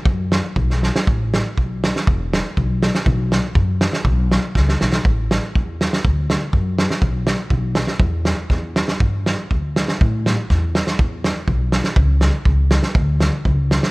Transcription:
<<
  \new Staff \with { instrumentName = "Upright bass" } { \clef bass \time 2/4 \key b \dorian \tempo 4 = 121 fis,4 b,,4 | \key a \major a,,4 b,,4 | e,,4 b,,4 | b,,4 fis,4 |
b,,4 cis,8 b,,8 | a,,4 e,4 | d,4 fis,4 | b,,4 b,,4 |
e,4 e,4 | g,4 d,4 | a,4 e,4 | e,4 b,,4 |
cis,4 cis,4 | d,4 cis,4 | }
  \new DrumStaff \with { instrumentName = "Drums" } \drummode { \time 2/4 bd8 sn8 bd16 sn16 sn16 sn16 | bd8 sn8 bd8 sn16 sn16 | bd8 sn8 bd8 sn16 sn16 | bd8 sn8 bd8 sn16 sn16 |
bd8 sn8 <bd sn>16 sn16 sn16 sn16 | bd8 sn8 bd8 sn16 sn16 | bd8 sn8 bd8 sn16 sn16 | bd8 sn8 bd8 sn16 sn16 |
bd8 sn8 <bd sn>8 sn16 sn16 | bd8 sn8 bd8 sn16 sn16 | bd8 sn8 <bd sn>8 sn16 sn16 | bd8 sn8 bd8 sn16 sn16 |
bd8 sn8 bd8 sn16 sn16 | bd8 sn8 bd8 sn16 sn16 | }
>>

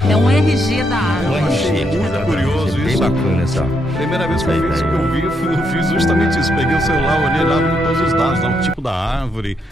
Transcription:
<<
  \new Staff \with { instrumentName = "Oboe" } { \time 6/8 \key e \minor \tempo 4. = 41 r2. | r4 a''8 e''4 fis''8 | g''4. e''4 fis''8 | }
  \new Staff \with { instrumentName = "Violin section" } { \time 6/8 \key e \minor g''4. e''4 d''8 | c''4. r4. | r2. | }
  \new Staff \with { instrumentName = "Felt piano" } { \time 6/8 \key e \minor g,4. <d' b'>4. | c,4. <e' c''>4. | e,4. <e' b'>4. | }
  \new Staff \with { instrumentName = "Harp" } { \time 6/8 \key e \minor <g, a d' b' d''>2. | <c e e' c''>2.~ | <c e e' c''>2. | }
  \new Staff \with { instrumentName = "Harp" } { \clef bass \time 6/8 \key e \minor r2. | r2. | e,8 b,4 e'8 b'8 fis8 | }
  \new Staff \with { instrumentName = "Viola section" } { \time 6/8 \key e \minor r8 <a d'>4. <a d'>4 | <g e'>8 <g e'>4. <e e'>4 | <e b'>2. | }
  \new Staff \with { instrumentName = "Cello section" } { \clef bass \time 6/8 \key e \minor << { r2. | r4 a8 e4 fis8 | g4. e4 fis8 | } \\ { g,4. g,4. | c4 r8 c4. | r2. | } >> }
>>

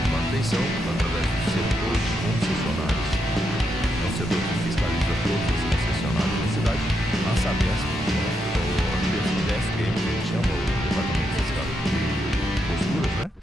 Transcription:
<<
  \new Staff \with { instrumentName = "Distorted electric guitar" } { \clef bass \time 4/4 \key a \minor \tempo 4 = 127 <e b e'>8 <a, e>8 <a, e a>8 <a, e>8 <e b e'>8 <a, e a>4 <e b e'>8 | <a, e a>8 <a, e>8 <g, d g>8 <a, e>8 <d a d'>8 <a, e a>4 <b, fis b>8 | <e b e'>8 <a, e>8 <a, e a>8 <a, e>8 <e b e'>8 <a, e a>4 <e b e'>8 | <a, e a>8 <a, e>8 <g, d g>8 <a, e>8 <d a d'>8 <a, e a>4 <b, fis b>8 |
<d a d'>4 <a, e a>4 <d a d'>8 <b, fis b>8 <d a d'>4 | <a, e a>8 <a, e>8 <a e' a'>8 <a, e>8 <f c' f'>8 <c g c'>4 <a, e a>8 | <c g c'>4 <a, e a>4 <g d' g'>8 <e b e'>8 <a, e>8 <a, e a>8 | }
  \new Staff \with { instrumentName = "Overdriven electric guitar" } { \clef bass \time 4/4 \key a \minor <e b e'>8 <a, e>8 <a, e a>8 <a, e>8 <e b e'>8 <a, e a>4 <e b e'>8 | <a, e a>8 <a, e>8 <g, d g>8 <a, e>8 <d a d'>8 <a, e a>4 <b, fis b>8 | <e b e'>8 <a, e>8 <a, e a>8 <a, e>8 <e b e'>8 <a, e a>4 <e b e'>8 | <a, e a>8 <a, e>8 <g, d g>8 <a, e>8 <d a d'>8 <a, e a>4 <b, fis b>8 |
<d a d'>4 <a, e a>4 <d a d'>8 <b, fis b>8 <d a d'>4 | <a, e a>8 <a, e>8 <a e' a'>8 <a, e>8 <f c' f'>8 <c g c'>4 <a, e a>8 | <c g c'>4 <a, e a>4 <g d' g'>8 <e b e'>8 <a, e>8 <a, e a>8 | }
  \new Staff \with { instrumentName = "Picked electric bass" } { \clef bass \time 4/4 \key a \minor e,8 a,,8 a,,8 a,,8 e,8 a,,4 e,8 | a,,8 a,,8 g,,8 a,,8 d,8 a,,4 b,,8 | e,8 a,,8 a,,8 a,,8 e,8 a,,4 e,8 | a,,8 a,,8 g,,8 a,,8 d,8 a,,4 b,,8 |
d,4 a,,4 d,8 b,,8 d,4 | a,,8 a,,8 a,8 a,,8 f,8 c,4 a,,8 | c,4 a,,4 g,8 e,8 a,,8 a,,8 | }
  \new DrumStaff \with { instrumentName = "Drums" } \drummode { \time 4/4 <hho bd>8 hho8 <hho sn>8 hho8 <hho bd>8 <hho bd>8 <hho sn>8 <hho bd>8 | <cymc bd>8 hho8 <hho sn>8 hho8 <hho bd>8 <hho bd>16 sn16 <hho sn>8 <hho bd>8 | <hho bd>8 hho8 <hho sn>8 hho8 <hho bd>8 <hho bd>16 sn16 <hho sn>8 <hho bd>8 | <hho bd>8 hho8 <hho sn>8 hho8 <hho bd>8 <hho bd>8 <hho sn>8 <hho bd>8 |
<hho bd>8 hho8 <hho sn>8 hho8 <hho bd>8 <hho bd>16 sn16 sn8 sn16 sn16 | <hho bd>8 hho8 <hho sn>8 hho8 <hho bd>8 <hho bd>8 <hho sn>8 <hho bd>8 | <hho bd>8 hho8 <hho sn>8 hho8 <hho bd>8 <hho bd>8 <hho sn>8 <hho bd>8 | }
>>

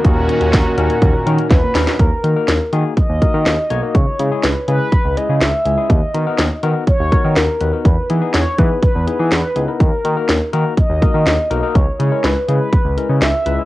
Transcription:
<<
  \new Staff \with { instrumentName = "Soft synth lead" } { \time 4/4 \key dis \phrygian \tempo 4 = 123 ais'2. b'4 | ais'4. r8 dis''2 | cis''4 b'8 b'4 dis''8 e''4 | dis''4. r8 cis''4 ais'4 |
b'4 cis''8 b'8 b'8 b'8 b'4 | ais'4. r8 dis''2 | cis''8 cis''8 b'8 b'4. e''4 | }
  \new Staff \with { instrumentName = "Tine electric piano" } { \time 4/4 \key dis \phrygian r8 <cis' dis' fis' ais'>8 r8 <cis' dis' fis' ais'>8 r8 <cis' dis' fis' ais'>8 r8 <cis' dis' fis' ais'>8 | r8 <ais dis' fis' ais'>16 <ais dis' fis' ais'>8 r16 <ais dis' fis' gis'>8 r8 <ais dis' fis' ais'>16 <ais dis' fis' ais'>8 r16 <ais dis' fis' cis''>16 <ais dis' fis' ais'>16 | r8 <gis cis' e' gis'>16 <gis cis' e' gis'>8 r16 <gis cis' e' gis'>8 r8 <gis cis' e' gis'>16 <gis cis' e' gis'>8 r16 <gis cis' e' gis'>16 <gis cis' e' gis'>16 | r8 <b dis' fis' ais'>16 <b dis' fis' ais'>8 r16 <b dis' fis' ais'>8 r8 <b dis' fis' ais'>16 <b dis' fis' ais'>8 r16 <b dis' fis' b'>16 <b dis' fis' ais'>16 |
r8 <b dis' e' gis'>16 <b dis' e' gis'>8 r16 <b dis' e' gis'>8 r8 <b dis' e' gis'>16 <b dis' e' gis'>8 r16 <b dis' e' gis'>16 <b dis' e' ais'>16 | r8 <ais dis' fis' ais'>16 <ais dis' fis' ais'>8 r16 <ais dis' fis' ais'>8 r8 <ais dis' fis' ais'>16 <ais dis' fis' ais'>8 r16 <ais dis' fis' ais'>16 <ais dis' fis' ais'>16 | r8 <gis cis' e' gis'>16 <gis cis' e' ais'>8 r16 <gis cis' e' gis'>8 r8 <gis cis' e' ais'>16 <gis cis' e' gis'>8 r16 <gis cis' e' b'>16 <gis cis' e' gis'>16 | }
  \new Staff \with { instrumentName = "Synth pluck" } { \time 4/4 \key dis \phrygian ais16 ais16 ais16 cis'16 ais16 ais16 ais16 ais16 ais16 ais16 ais16 cis'16 ais16 ais16 dis'16 cis''16 | r1 | r1 | r1 |
r1 | r1 | r1 | }
  \new Staff \with { instrumentName = "Analog synth pad" } { \clef bass \time 4/4 \key dis \phrygian <ais, dis cis' fis'>1 | r1 | r1 | r1 |
r1 | r1 | r1 | }
  \new Staff \with { instrumentName = "Analog synth bass" } { \clef bass \time 4/4 \key dis \phrygian dis,16 dis,16 r16 dis,16 dis,16 r16 dis,16 r16 dis,16 r16 dis16 r16 dis,16 r16 dis,16 r16 | dis,16 r16 dis16 r16 dis,16 r16 dis16 r8 dis,16 r16 dis16 dis,16 r16 b,,16 r16 | cis,16 r16 cis16 r16 cis,16 r16 cis16 r8 cis,16 r16 cis16 cis,16 r16 cis,16 r16 | dis,16 r16 dis16 r16 dis,16 r16 dis16 r8 dis,16 r16 dis16 dis,16 r16 dis,16 r16 |
e,16 r16 e16 r16 e,16 r16 e16 r8 e,16 r16 e16 e,16 r16 cis,16 r16 | dis,16 r16 dis16 r16 dis,16 r16 dis16 r8 dis,16 r16 dis16 dis,16 r16 b,,16 r16 | cis,16 r16 cis16 r16 cis,16 r16 cis16 r8 cis,16 r16 cis16 cis,16 r16 cis,16 r16 | }
  \new DrumStaff \with { instrumentName = "Drums" } \drummode { \time 4/4 <hh bd>8 hh16 hh16 <hh bd sn>8 hh16 hh16 <hh bd>8 hh16 hh16 <hh bd sn>8 <hho sn>16 <hh sn>16 | <hh bd>8 hh8 <hh sn>8 hh8 <hh bd>8 <hh bd>8 <hh sn>8 hh8 | <hh bd>8 hh8 <hh sn>8 hh8 <hh bd>8 hh8 <hh sn>8 hh8 | <hh bd>8 hh8 <hh sn>8 hh8 <hh bd>8 <hh bd>8 <hh sn>8 hh8 |
<hh bd>8 hh8 <hh sn>8 <hh bd>8 <hh bd>8 hh8 <hh sn>8 hh8 | <hh bd>8 hh8 <hh sn>8 hh8 <hh bd>8 <hh bd>8 <hh sn>8 hh8 | <hh bd>8 hh8 <hh sn>8 hh8 <hh bd>8 hh8 <hh sn>8 hh8 | }
>>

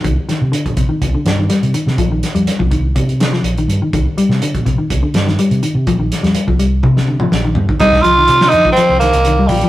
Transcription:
<<
  \new Staff \with { instrumentName = "Tenor saxophone" } { \time 4/4 \key c \minor \tempo 4 = 124 r1 | r1 | r1 | r1 |
ees'8 f'4 ees'8 c'8 bes4 g8 | }
  \new Staff \with { instrumentName = "Clean electric guitar" } { \clef bass \time 4/4 \key c \minor ees8 ees8 d8 c16 ees8 d8 ees16 g8 ees8 | f16 ees8 g8 f16 ees8 r8 d16 f8 ees8 ees16 | ees8 g8 d8 c16 ees8 d8 ees16 g8 ees8 | f16 ees8 g8 f16 g8 c8 d16 f8 ees8 ees16 |
g8 f16 ees8 d8 f16 f8 ees8 ees16 g16 f16 f16 | }
  \new Staff \with { instrumentName = "Fingered electric bass" } { \clef bass \time 4/4 \key c \minor c,16 r8 c16 r16 bes,,8 r16 c,16 r16 g,8 r16 c16 r16 c16 | bes,,8 r16 f,16 r16 c,8. c4 bes,,8 g,16 r16 | c,16 r8 c16 r16 bes,,8 r16 c,16 r16 g,8 r16 c16 r16 c16 | bes,,8 r16 f,16 r16 c,8. c4 bes,,8 g,16 r16 |
c,8 c,8 c8 f,16 r8 c,8 c,8. bes,,16 r16 | }
  \new DrumStaff \with { instrumentName = "Drums" } \drummode { \time 4/4 <hh bd>8 <hh sn>8 hh16 <hh bd>16 <hh bd>8 <hh bd>8 <hh sn>8 <hh sn>16 hh16 hh16 sn16 | <hh bd>8 <hh sn>16 hh16 <hh sn>16 bd16 <hh bd>8 <hh bd>16 hh16 <hh sn>16 sn16 hh16 hh16 hh8 | <hh bd>8 hh16 sn16 hh16 <hh bd>16 <hh bd>8 <hh bd>8 <hh sn>16 sn16 hh16 hh16 hh8 | <hh bd>8 <hh sn>16 <hh sn>16 hh16 bd16 hh8 <bd tommh>16 sn8 toml16 sn8 tomfh16 bd16 |
<hh bd sn>16 <bd sn>16 hh8 hh16 sn16 hh16 bd16 hh8 <hh sn>16 hh16 hh8 <hho bd>16 hh16 | }
>>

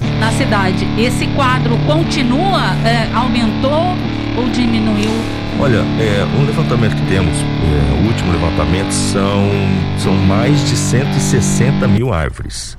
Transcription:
<<
  \new Staff \with { instrumentName = "Distorted electric guitar" } { \clef bass \time 4/4 \key g \minor \tempo 4 = 60 <d, a, d>2 <d, a, d>2 | <d, a, d>2 <d, a, d>2 | <g, d g>2 <g, d g>2 | }
  \new Staff \with { instrumentName = "Distorted electric guitar" } { \clef bass \time 4/4 \key g \minor <d, a, d>4. <d, a, d>4. <d, a, d>4 | <d, a, d>4. <d, a, d>4. <d, a, d>4 | <g, d g>4. <g, d g>4. <g, d g>4 | }
>>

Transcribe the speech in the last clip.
na cidade. Esse quadro continua, é, aumentou ou diminuiu? Olha, é, um levantamento que temos, é, o último levantamento são, são mais de 160 mil árvores.